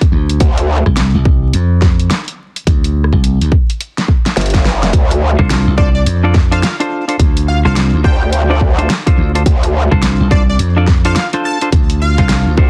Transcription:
0.01 kick, closed hi-hat
0.12 D2
0.29 closed hi-hat
0.40 D2, kick, closed hi-hat
0.58 closed hi-hat
0.86 C2, kick, cross-stick
0.97 snare, closed hi-hat
1.14 C2
1.25 kick
1.53 F2, closed hi-hat
1.82 kick, snare
2.00 closed hi-hat
2.11 snare, closed hi-hat
2.28 closed hi-hat
2.56 closed hi-hat
2.67 D2, kick, closed hi-hat
2.84 closed hi-hat
3.04 cross-stick
3.13 C2, kick
3.24 closed hi-hat
3.41 D2, closed hi-hat
3.52 kick
3.70 closed hi-hat
3.81 closed hi-hat
3.98 snare, closed hi-hat
4.08 kick
4.26 snare, closed hi-hat
4.37 G1, snare, closed hi-hat
4.41 closed hi-hat
4.46 closed hi-hat
4.50 kick, closed hi-hat
4.55 snare, closed hi-hat
4.65 snare
4.83 snare, closed hi-hat
4.93 D2, kick, closed hi-hat
5.11 closed hi-hat
5.39 C2 D4 F4 A4 C5, kick, cross-stick
5.50 snare, closed hi-hat
5.67 C2
5.77 D4 F4 A4 C5 D5, kick
5.95 D5
6.06 F2, closed hi-hat
6.23 D4 F4 A4 D5
6.34 kick, snare
6.51 D4 F4 A4 C5 F5, closed hi-hat
6.63 F5, snare, closed hi-hat
6.80 D4 F4 A4 C5, closed hi-hat
7.08 D4 F4 A4 C5, closed hi-hat
7.19 D2, kick, closed hi-hat
7.37 closed hi-hat
7.48 F5
7.65 C2 D4 F4 A4 C5 F5, cross-stick
7.76 snare, closed hi-hat
7.94 D2
8.04 D2 D4 F4 A4 C5 G5, kick
8.33 closed hi-hat
8.50 D4 F4 A4 D5
8.61 kick
8.78 D4 F4 A4 C5, closed hi-hat
8.90 snare, closed hi-hat
9.06 D4 F4 A4 C5, kick, closed hi-hat
9.18 D2
9.35 D4 F4 A4 C5, closed hi-hat
9.46 D2, kick, closed hi-hat
9.63 closed hi-hat
9.91 C2 D4 F4 A4 C5, kick, cross-stick
10.02 snare, closed hi-hat
10.20 C2
10.31 D4 F4 A4 C5 D5, kick
10.49 D5
10.59 F2, closed hi-hat
10.76 D4 F4 A4 D5
10.87 kick, snare
11.05 D4 F4 A4 C5 F5, closed hi-hat
11.16 F5, snare, closed hi-hat
11.33 D4 F4 A4 C5, closed hi-hat
11.45 A5
11.61 D4 F4 A4 C5, closed hi-hat
11.72 D2, kick, closed hi-hat
11.90 closed hi-hat
12.02 F5
12.18 C2 D4 F4 A4 C5, kick, cross-stick, closed hi-hat
12.29 snare, closed hi-hat
12.46 D2
12.57 D2 D4 F4 A4 C5, kick

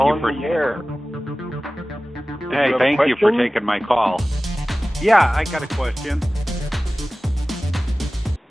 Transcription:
Already playing: D2 D3 A3 A4
0.12 D3
0.25 D3
0.37 F3
0.50 D3
0.63 D4, clap
0.75 F3
0.88 D3
1.13 D3
1.26 D3
1.39 F3
1.52 D3
1.64 D4, clap
1.77 F3
1.90 D3
2.15 D3
2.28 D3
2.41 F3
2.53 D3
2.66 D4, clap
2.79 F3
2.91 D3
3.68 snare
3.81 snare
4.06 snare
4.18 D2 D3, kick, tambourine, crash, shaker
4.31 D3, snare, shaker
4.44 D1 F3, open hi-hat, tambourine, shaker
4.57 D3, snare, shaker
4.69 D4, kick, snare, clap, tambourine, shaker
4.82 F3, snare, shaker
4.95 D3, open hi-hat, tambourine, shaker
5.08 snare, shaker
5.20 D3, kick, tambourine, shaker
5.33 D2 D3, snare, shaker
5.45 F3, snare, open hi-hat, tambourine, shaker
5.59 D3, shaker
5.70 D4, kick, snare, clap, tambourine, shaker
5.84 F3, shaker
5.96 D3, open hi-hat, tambourine, shaker
6.09 D2, shaker
6.22 D2 D3, kick, tambourine, shaker
6.35 D3, snare, shaker
6.47 D1 F3, snare, open hi-hat, tambourine, shaker
6.60 D3, snare, shaker
6.73 D4, kick, clap, tambourine, shaker
6.85 F3, snare, tambourine, shaker
6.98 D3, snare, open hi-hat, shaker
7.11 snare, tambourine, shaker
7.24 D3, kick, tambourine, shaker
7.36 D3, snare, shaker
7.49 F3, snare, open hi-hat, tambourine, shaker
7.62 F2 D3, shaker
7.74 D4, kick, snare, clap, tambourine, shaker
7.87 C2 F3, snare, shaker
8.00 D3, snare, open hi-hat, tambourine, shaker
8.13 A1, snare, tambourine, shaker
8.25 D2 D3, kick, tambourine, shaker

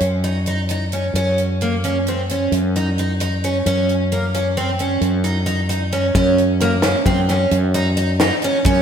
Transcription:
0.00 F#2, closed hi-hat
0.24 D#4, closed hi-hat
0.46 D#4, closed hi-hat
0.69 D#4, closed hi-hat
0.92 C#4, closed hi-hat
1.14 F#2 C#4, closed hi-hat
1.38 closed hi-hat
1.61 A#3, closed hi-hat
1.84 C#4, closed hi-hat
2.07 C4, closed hi-hat
2.29 C#4, closed hi-hat
2.52 F#2, closed hi-hat
2.76 D#4, closed hi-hat
2.98 D#4, closed hi-hat
3.20 D#4, closed hi-hat
3.44 C#4, closed hi-hat
3.66 F#2 C#4, closed hi-hat
3.89 closed hi-hat
4.12 A#3, closed hi-hat
4.34 C#4, closed hi-hat
4.57 C4, closed hi-hat
4.79 C#4, closed hi-hat
5.01 F#2, closed hi-hat
5.24 D#4, closed hi-hat
5.46 D#4, closed hi-hat
5.69 D#4, closed hi-hat
5.92 C#4, closed hi-hat
6.15 F#2 C#4, kick, closed hi-hat
6.38 closed hi-hat
6.60 A#3, snare, closed hi-hat
6.82 C#4, snare, closed hi-hat
7.06 F#2 C4, kick, closed hi-hat
7.29 C#4, snare, closed hi-hat
7.51 F#2, closed hi-hat
7.74 D#4, closed hi-hat
7.97 D#4, closed hi-hat
8.20 D#4, snare, closed hi-hat
8.42 C#4, closed hi-hat
8.64 F#2 C#4, kick, closed hi-hat

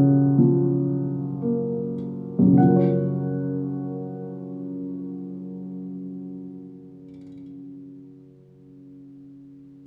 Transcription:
Already playing: F#2 C#3 F3 C#5 F#5
0.38 F3
1.42 A#3
2.39 F#2
2.46 C#3
2.53 F#3
2.58 F3 F#5
2.69 A#4
2.76 C#5

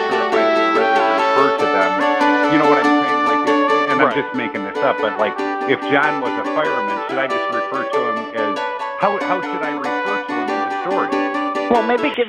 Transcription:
Already playing: G3 A3 F#4 D5
0.11 G4 A4 D5 E5
0.32 E4 G4 A4 C#5 E5
0.37 E5
0.55 G4 A4 C#5 E5
0.75 C#4 G4 A4 C#5 E5
0.80 G5
0.96 G4 A4 C#5 E5
1.01 E4
1.18 G4 A4 C#5 E5
1.36 G4 A4 C#5 E5
1.58 D4 A4 D5 F#5
1.81 D4 A4 D5 F#5
2.00 D4 A4 C#5 D5 F#5
2.21 D4 A4 B4 D5 F#5
2.43 D4 A4 D5 F#5
2.63 D4 A4 D5 F#5
2.83 D4 A4 D5 F#5
3.08 D4 A4 D5 F#5
3.26 D4 A4 D5 F#5
3.46 D4 A4 C#5 D5 F#5
3.68 D4 A4 D5 F#5
3.88 D4 A4 D5 F#5
4.11 D4 A4 B4 D5 F#5
4.34 D4 A4 D5 F#5
4.53 D4 A4 D5 F#5
4.75 D4 A4 B4 D5 F#5
4.98 D4 A4 D5 F#5
5.06 A4
5.16 D4 F#4 A4 D5
5.20 F#5
5.35 D4 G4 B4
5.39 D5
5.61 D4 G4 B4 D5
5.69 F#4
5.78 D4 G4
5.83 G4 B4 D5
5.98 A4
6.03 D4 G4 B4 D5
6.22 D4 B4
6.26 G4 B4 D5
6.44 D4 G4 B4 C#5 D5
6.63 E4 G4 B4 D5
6.88 E4 G4 B4 D5
6.98 A4
7.09 E4 G4 B4 D5 E5 F#5
7.17 E5
7.29 E4 G4 B4 D5
7.52 E4 G4 B4 D5
7.73 E4 G4 B4 C#5 D5
7.92 D4 A4 D5 E5
8.16 D4 A4 D5 E5
8.23 D5
8.35 D4 A4 D5 E5
8.56 B4 C#5 E5 A5 B5
8.79 C#5 E5 A5 B5
9.01 C#5 E5 A5 B5
9.20 D4 B4 D5 F#5
9.43 D4 A4 B4 D5 F#5
9.63 D4 A4 B4 D5 F#5
9.78 C#5
9.84 D4 B4 D5 F#5
10.06 D4 B4 D5 F#5
10.29 D4 F#4 B4 D5 F#5
10.48 D4 G4 B4 D5
10.70 D4 G4 B4 D5
10.81 F#4
10.91 D4 G4 B4 D5
11.09 D4 G4 B4 C#5 D5
11.34 D4 G4 B4 D5
11.55 D4 G4 B4 D5
11.74 E4 A4 B4 C#5 E5
11.97 E4 A4 C#5 E5

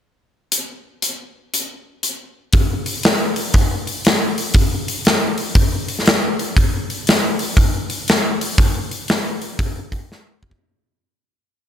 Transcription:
0.52 closed hi-hat
1.02 closed hi-hat
1.54 closed hi-hat
2.03 closed hi-hat
2.53 kick, open hi-hat
2.86 open hi-hat
3.03 snare, open hi-hat
3.36 open hi-hat
3.54 kick, open hi-hat
3.87 open hi-hat
4.05 snare, open hi-hat
4.38 open hi-hat
4.54 kick, open hi-hat
4.88 open hi-hat
5.05 snare, open hi-hat
5.38 open hi-hat
5.55 kick, open hi-hat
5.88 open hi-hat
5.99 snare
6.06 snare, open hi-hat
6.39 open hi-hat
6.57 kick, open hi-hat
6.90 open hi-hat
7.07 snare, open hi-hat
7.39 open hi-hat
7.57 kick, open hi-hat
7.90 open hi-hat
8.08 snare, open hi-hat
8.41 open hi-hat
8.58 kick, open hi-hat
8.91 open hi-hat
9.08 snare, open hi-hat
9.42 open hi-hat
9.59 kick, open hi-hat
9.92 kick, open hi-hat
10.12 snare
10.43 kick
10.51 kick

